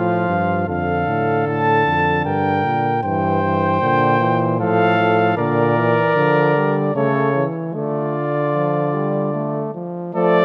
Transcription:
Already playing: bass trombone A2, trombone F3, flugelhorn F4, trumpet F5
0.29 bass trombone G2
0.68 bass trombone F2, trombone D3, flugelhorn A4, trumpet F5
1.08 bass trombone A2
1.47 bass trombone A2, trumpet A5
1.87 bass trombone F2
2.25 bass trombone G2, flugelhorn A#4, trumpet G5
2.65 bass trombone A#2
3.03 bass trombone G2, trombone E3, flugelhorn C5, trumpet G5
3.43 trombone E3
3.82 bass trombone A#2, trombone D3
4.21 trombone E3
4.60 bass trombone A2, trombone F3, flugelhorn A4, trumpet F5
4.98 trombone F3
5.37 bass trombone A#2, trombone D3, flugelhorn A#4, trumpet D5
5.77 trombone E3
6.16 bass trombone D3, trombone F3
6.57 trombone G3
6.94 bass trombone C#3, trombone A3, flugelhorn A4, trumpet C#5
7.34 trombone E3
7.73 bass trombone D3, trombone A3, flugelhorn F4, trumpet D5
8.54 trombone F3
8.94 trombone G3
9.34 trombone A3
9.75 trombone F3
10.14 bass trombone F3, trombone A3, flugelhorn A4, trumpet D5

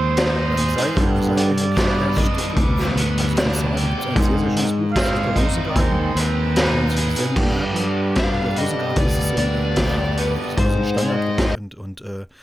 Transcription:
Already playing: fingered electric bass D#2, overdriven electric guitar G#3 C4 D#4, harmonium C5
0.17 overdriven electric guitar D#4, snare, closed hi-hat
0.57 overdriven electric guitar G#4, closed hi-hat
0.78 closed hi-hat
0.97 fingered electric bass G2, overdriven electric guitar G2, harmonium D3 G3 B3, kick, closed hi-hat
1.37 harmonium D5, closed hi-hat
1.57 closed hi-hat
1.76 overdriven electric guitar B3, kick, snare, closed hi-hat
2.15 overdriven electric guitar D4, harmonium D#5, kick, closed hi-hat
2.38 closed hi-hat
2.56 fingered electric bass D2, overdriven electric guitar G3, harmonium B4, kick, closed hi-hat
2.79 snare
2.96 fingered electric bass D2, overdriven electric guitar B3, closed hi-hat
3.18 closed hi-hat
3.35 overdriven electric guitar D4, snare, closed hi-hat
3.75 overdriven electric guitar G4, closed hi-hat
4.14 overdriven electric guitar G#2, fingered electric bass G#2, harmonium D#3 G#3 C4, kick, closed hi-hat
4.57 closed hi-hat
4.92 overdriven electric guitar C4, harmonium F5, kick, closed hi-hat
4.97 snare
5.35 overdriven electric guitar D#4, harmonium D#5, kick, closed hi-hat
5.69 harmonium D5
5.76 fingered electric bass D#2, harmonium D#3 G#3 C4 C5, overdriven electric guitar G#3, kick, closed hi-hat
6.15 fingered electric bass D#2, overdriven electric guitar C4, harmonium B4, closed hi-hat
6.56 overdriven electric guitar D#4, snare, closed hi-hat
6.96 overdriven electric guitar G#4, closed hi-hat
7.16 closed hi-hat
7.35 fingered electric bass G2, overdriven electric guitar G2, harmonium D3 G3 B3 G4 B4, kick, crash
7.76 overdriven electric guitar G3, closed hi-hat
8.15 overdriven electric guitar D4, lead electric guitar F5, kick, snare, closed hi-hat
8.56 overdriven electric guitar G3, lead electric guitar D#5, closed hi-hat
8.96 fingered electric bass D2, overdriven electric guitar B3, lead electric guitar D5, kick, closed hi-hat
9.36 fingered electric bass D2, overdriven electric guitar D4, lead electric guitar D5, closed hi-hat
9.76 overdriven electric guitar G4, kick, snare, closed hi-hat
10.17 overdriven electric guitar B3, lead electric guitar B4, closed hi-hat
10.56 fingered electric bass G#2, overdriven electric guitar G#2, harmonium G#3 C4 D#4 G#4 C5, lead electric guitar C5, kick, closed hi-hat
10.98 overdriven electric guitar G#3, lead electric guitar D#5, closed hi-hat
11.38 overdriven electric guitar D#4, kick, snare, closed hi-hat

